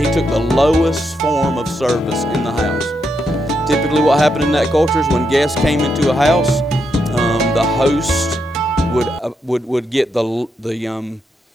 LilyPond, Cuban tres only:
\new Staff \with { instrumentName = "Cuban tres" } { \time 4/4 \key a \major \tempo 4 = 131 cis'4 a'8 cis''4 a'4 r8 | r8 gis'4 b'4 d''4 a'8 | cis'8 a'4 cis''4 a'4 gis'8 | d'8 gis'4 d'4 gis'4 cis''8 |
cis'8 a'4 cis''4 a'4 gis'8 | }